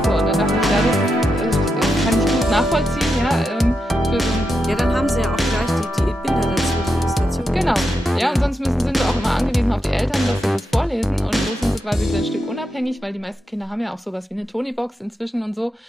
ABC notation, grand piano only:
X:1
M:4/4
L:1/8
Q:1/4=101
K:Ephr
V:1 name="Grand piano"
[B,Ge]4- [B,Ge] z2 [B,Ge] | [G,Ed]4- [G,Ed] [G,Eg]3 | [G,Ed]4- [G,Ed] [G,Eg]3 | z8 |
z8 | z8 |]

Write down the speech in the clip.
So, und dann dachte mhm. ich, ja, mhm. das ist, äh, kann ich gut nachvollziehen, ja, ähm, für so ein. Ja, dann haben sie ja auch gleich die, die Bilder dazu, die Illustrationen genau. dazu. Ja, ja, und sonst müssen, sind sie auch immer angewiesen auf die Eltern, dass sie das vorlesen. Und so sind sie quasi wieder ein Stück unabhängig, weil die meisten Kinder haben ja auch sowas wie eine Tony-Box inzwischen und so.